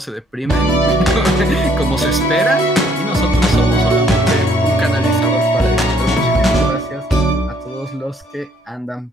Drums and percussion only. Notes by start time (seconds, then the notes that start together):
0.51 kick, closed hi-hat
0.69 closed hi-hat
0.88 closed hi-hat
1.07 kick, snare, clap, closed hi-hat
1.26 snare, clap, closed hi-hat
1.35 cross-stick
1.45 closed hi-hat
1.64 closed hi-hat
1.82 closed hi-hat
2.02 closed hi-hat
2.20 closed hi-hat
2.39 closed hi-hat
2.58 closed hi-hat
2.77 cross-stick, snare, clap, closed hi-hat
2.86 cross-stick
2.95 closed hi-hat
3.15 closed hi-hat
3.33 kick, closed hi-hat
3.43 snare, clap
3.52 kick, closed hi-hat
3.71 closed hi-hat
3.90 closed hi-hat
4.09 kick, snare, clap, closed hi-hat
4.28 snare, clap, closed hi-hat
4.37 cross-stick
4.46 closed hi-hat
4.66 closed hi-hat
4.84 closed hi-hat
5.03 closed hi-hat
5.22 closed hi-hat
5.41 closed hi-hat
5.60 kick, closed hi-hat
5.79 snare, clap, closed hi-hat
5.88 cross-stick
5.97 closed hi-hat
6.07 snare
6.17 closed hi-hat
6.35 kick, closed hi-hat, open hi-hat
6.45 snare, clap, closed hi-hat
6.54 kick, snare
7.11 kick, crash